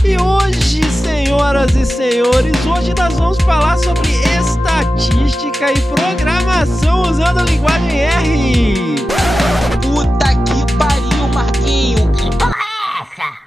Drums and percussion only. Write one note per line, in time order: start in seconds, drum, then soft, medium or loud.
0.19 closed hi-hat medium
0.40 closed hi-hat medium
0.53 closed hi-hat medium
0.61 kick medium
0.61 open hi-hat loud
0.83 snare loud
0.83 closed hi-hat medium
1.04 closed hi-hat medium
1.26 closed hi-hat medium
1.39 closed hi-hat soft
1.68 kick loud
1.68 closed hi-hat medium
1.90 closed hi-hat medium
2.11 closed hi-hat medium
2.24 closed hi-hat medium
2.32 kick medium
2.32 open hi-hat loud
2.54 snare loud
2.54 closed hi-hat medium
2.75 closed hi-hat medium
2.97 closed hi-hat medium
3.10 closed hi-hat soft
3.18 kick medium
3.40 kick loud
3.40 closed hi-hat medium
3.61 closed hi-hat medium
3.83 closed hi-hat medium
3.96 closed hi-hat medium
4.04 kick medium
4.04 open hi-hat medium
4.25 snare loud
4.25 closed hi-hat medium
4.47 closed hi-hat medium
4.68 closed hi-hat medium
4.82 closed hi-hat soft
5.11 kick loud
5.11 closed hi-hat medium
5.33 closed hi-hat medium
5.54 closed hi-hat medium
5.67 closed hi-hat medium
5.75 kick medium
5.75 open hi-hat medium
5.97 snare loud
5.97 closed hi-hat medium
6.18 closed hi-hat medium
6.40 closed hi-hat medium
6.53 closed hi-hat soft
6.61 kick medium
6.83 kick loud
6.83 closed hi-hat medium
7.04 closed hi-hat soft
7.26 closed hi-hat medium
7.39 closed hi-hat medium
7.47 kick medium
7.47 open hi-hat medium
7.68 snare loud
7.68 closed hi-hat medium
7.90 closed hi-hat soft
8.11 closed hi-hat medium
8.25 closed hi-hat soft
8.54 kick loud
8.54 closed hi-hat medium
8.75 closed hi-hat medium
8.97 closed hi-hat medium
9.10 closed hi-hat medium
9.18 kick medium
9.18 open hi-hat loud
9.40 snare loud
9.40 closed hi-hat medium
9.61 closed hi-hat soft
9.83 closed hi-hat medium
9.96 closed hi-hat soft
10.04 kick medium
10.25 kick loud
10.25 closed hi-hat medium
10.47 closed hi-hat medium
10.68 closed hi-hat medium
10.82 closed hi-hat medium
10.90 kick medium
10.90 open hi-hat loud
11.11 snare loud
11.11 closed hi-hat medium
11.33 closed hi-hat soft
11.54 closed hi-hat medium
11.67 closed hi-hat soft
11.97 kick loud
11.97 closed hi-hat medium
12.18 closed hi-hat medium
12.32 closed hi-hat soft
12.40 closed hi-hat medium